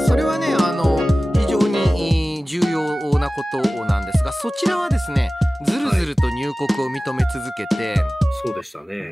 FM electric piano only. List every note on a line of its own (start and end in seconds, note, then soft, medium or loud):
0.00 0.33 C#4 medium
0.00 0.33 F4 medium
0.00 0.33 F#4 medium
0.00 0.33 G#4 medium
0.46 0.76 C#4 medium
0.46 0.76 F4 medium
0.46 0.76 F#4 medium
0.46 0.76 G#4 medium
0.83 0.94 C#4 medium
0.83 0.94 F4 medium
0.83 0.94 F#4 medium
0.83 0.95 G#4 medium
0.97 1.36 C#4 medium
0.97 1.36 F4 medium
0.97 1.36 F#4 medium
0.97 1.37 G#4 medium
1.48 2.11 C#4 medium
1.48 2.11 F4 medium
1.48 2.11 F#4 medium
1.48 2.11 A#4 medium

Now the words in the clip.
それはね、あの、非常に重要なことなんですが、そちらはですね、ずるずると入国を認め続けて、はい、そうでしたね。